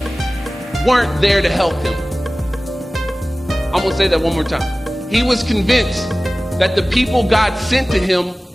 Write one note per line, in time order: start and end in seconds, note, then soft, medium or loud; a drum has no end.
0.00 0.17 C2 loud
0.00 1.03 C3 medium
0.00 0.99 A#3 medium
0.00 1.01 C4 medium
0.00 0.17 D#4 medium
0.00 0.99 D#4 medium
0.00 1.03 D#4 medium
0.00 0.17 A#4 medium
0.00 1.03 A#4 medium
0.00 0.17 D5 medium
0.00 0.99 D5 medium
0.00 1.02 D5 medium
0.00 0.22 F5 loud
0.00 0.25 F5 medium
0.00 downlifter medium
0.05 cross-stick loud
0.05 shaker medium
0.18 0.76 G5 loud
0.18 kick loud
0.18 low conga medium
0.18 shaker medium
0.33 shaker medium
0.46 0.59 D#4 medium
0.46 0.60 A#4 medium
0.46 0.60 D5 medium
0.46 cross-stick loud
0.46 open hi-hat medium
0.46 shaker loud
0.61 low bongo medium
0.61 shaker medium
0.74 1.00 A#1 loud
0.74 1.31 F5 loud
0.74 kick loud
0.74 high bongo medium
0.74 shaker medium
0.89 shaker medium
1.01 1.15 D2 loud
1.01 1.45 D3 medium
1.01 1.46 C4 medium
1.01 3.47 C4 medium
1.01 3.47 F4 medium
1.01 1.46 F4 medium
1.01 1.46 A4 medium
1.01 3.47 D5 medium
1.01 1.46 D5 medium
1.01 open hi-hat soft
1.01 shaker medium
1.16 1.28 C2 loud
1.16 shaker medium
1.28 1.69 D2 loud
1.28 2.05 F4 medium
1.28 2.05 C5 medium
1.28 2.05 D5 loud
1.28 1.86 D5 loud
1.28 kick loud
1.28 low conga medium
1.28 shaker medium
1.43 shaker medium
1.56 2.44 D3 medium
1.56 2.45 C4 medium
1.56 2.45 F4 medium
1.56 2.45 A4 medium
1.56 2.45 C5 medium
1.56 open hi-hat medium
1.56 low bongo medium
1.56 shaker loud
1.71 2.09 D2 loud
1.71 cross-stick loud
1.71 shaker soft
1.84 2.94 C5 medium
1.84 kick medium
1.84 high bongo medium
1.84 low conga medium
1.84 shaker medium
1.98 low bongo medium
1.98 shaker medium
2.11 2.38 D2 loud
2.11 2.37 F4 medium
2.11 2.37 C5 medium
2.11 2.37 D5 medium
2.11 open hi-hat medium
2.11 high bongo soft
2.11 low bongo medium
2.11 shaker loud
2.26 cross-stick loud
2.26 shaker medium
2.39 kick loud
2.39 low conga medium
2.39 shaker medium
2.53 cross-stick loud
2.53 shaker medium
2.66 2.80 F4 medium
2.66 2.80 C5 medium
2.66 2.80 D5 medium
2.66 open hi-hat medium
2.66 shaker loud
2.81 low bongo medium
2.81 shaker medium
2.94 3.51 C5 loud
2.94 kick loud
2.94 high bongo medium
2.94 shaker medium
3.09 cross-stick loud
3.09 shaker medium
3.22 3.48 D2 loud
3.22 open hi-hat soft
3.22 shaker medium
3.36 shaker medium
3.48 3.89 C2 loud
3.48 3.71 C3 medium
3.48 5.67 A#3 medium
3.48 3.71 C4 medium
3.48 4.25 D#4 medium
3.48 3.71 D#4 medium
3.48 5.67 D#4 medium
3.48 4.25 A#4 medium
3.48 3.72 A#4 medium
3.48 5.67 D5 medium
3.48 4.25 D5 loud
3.48 3.72 D5 medium
3.48 3.62 D#5 loud
3.48 kick loud
3.48 low conga medium
3.48 shaker medium
3.63 shaker medium
3.76 4.64 C3 medium
3.76 4.65 C4 medium
3.76 4.65 D#4 medium
3.76 4.65 A#4 medium
3.76 4.65 D5 medium
3.76 4.62 F5 loud
3.76 open hi-hat medium
3.76 low bongo medium
3.76 shaker loud
3.90 4.29 C2 loud
3.90 cross-stick loud
3.90 shaker medium
4.04 kick medium
4.04 high bongo medium
4.04 low conga medium
4.04 shaker medium
4.18 low bongo medium
4.18 shaker medium
4.31 4.58 C2 loud
4.31 4.57 D#4 medium
4.31 4.57 A#4 medium
4.31 4.57 D5 medium
4.31 open hi-hat medium
4.31 high bongo soft
4.31 low bongo medium
4.31 shaker loud
4.46 cross-stick loud
4.46 shaker medium
4.58 5.17 G5 loud
4.58 kick loud
4.58 low conga medium
4.58 shaker medium
4.74 shaker medium
4.86 5.00 D#4 medium
4.86 5.00 A#4 medium
4.86 5.00 D5 medium
4.86 cross-stick loud
4.86 open hi-hat medium
4.86 shaker loud
5.01 low bongo medium
5.01 shaker medium
5.14 5.40 A#1 medium
5.14 5.72 F5 loud
5.14 kick loud
5.14 high bongo medium
5.14 shaker medium
5.29 shaker medium
5.42 5.55 D#2 loud
5.42 open hi-hat soft
5.42 shaker medium
5.56 5.69 C2 loud
5.56 shaker medium
5.68 6.09 F2 loud
5.68 5.91 F3 medium
5.68 7.87 A3 medium
5.68 5.91 C4 medium
5.68 6.45 F4 medium
5.68 7.87 F4 medium
5.68 5.91 G4 medium
5.68 6.45 A4 medium
5.68 5.92 A4 medium
5.68 7.87 D#5 medium
5.68 6.46 D#5 loud
5.68 5.92 D#5 medium
5.68 6.27 D#5 loud
5.68 kick loud
5.68 low conga medium
5.68 shaker medium
5.83 shaker medium
5.96 6.85 F3 medium
5.96 6.85 C4 medium
5.96 6.85 G4 medium
5.96 6.85 A4 medium
5.96 6.85 D#5 medium
5.96 open hi-hat medium
5.96 low bongo medium
5.96 shaker medium
6.11 6.50 F2 loud
6.11 cross-stick loud
6.11 shaker soft
6.24 7.31 C5 medium
6.24 kick medium
6.24 high bongo medium
6.24 low conga medium
6.24 shaker medium
6.38 low bongo medium
6.38 shaker medium
6.51 6.78 F2 loud
6.51 6.77 F4 medium
6.51 6.77 A4 medium
6.51 6.77 D#5 medium
6.51 open hi-hat medium
6.51 high bongo medium
6.51 low bongo medium
6.51 shaker loud
6.66 cross-stick loud
6.66 shaker medium
6.79 6.93 F2 loud
6.79 kick loud
6.79 low conga medium
6.79 shaker medium
6.93 cross-stick loud
6.93 shaker medium
7.06 7.20 D#2 medium
7.06 7.20 F4 medium
7.06 7.20 A4 medium
7.06 7.20 D#5 medium
7.06 open hi-hat medium
7.06 shaker loud
7.21 7.34 C2 loud
7.21 low bongo medium
7.21 shaker medium
7.34 7.48 D#2 loud
7.34 7.92 C5 loud
7.34 kick loud
7.34 high bongo medium
7.34 shaker medium
7.49 cross-stick loud
7.49 shaker medium
7.62 7.75 D#2 medium
7.62 open hi-hat soft
7.62 shaker medium
7.76 7.89 C2 medium
7.76 shaker medium
7.89 8.08 C2 loud
7.89 8.08 C3 medium
7.89 8.08 A#3 medium
7.89 8.08 C4 medium
7.89 8.08 D#4 medium
7.89 8.08 A#4 medium
7.89 8.08 C5 medium
7.89 8.08 D5 loud
7.89 8.08 D5 medium
7.89 8.08 D#5 loud
7.89 kick loud
7.89 low conga medium
7.89 shaker medium
8.03 shaker medium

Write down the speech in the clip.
weren't there to help him. I'm going to say that one more time. He was convinced that the people God sent to him